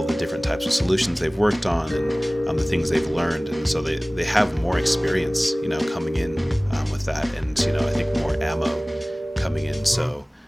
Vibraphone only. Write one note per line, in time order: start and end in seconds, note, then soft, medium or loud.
0.00 0.77 D4 medium
0.00 0.79 B4 medium
0.00 0.80 C#5 loud
1.86 4.69 D4 medium
1.86 4.70 G4 medium
1.91 4.71 A#4 loud
4.70 6.48 D4 medium
4.70 6.50 G4 medium
4.75 6.51 A#4 loud
7.56 10.01 G4 medium
7.56 10.01 A#4 medium
7.61 10.01 D5 loud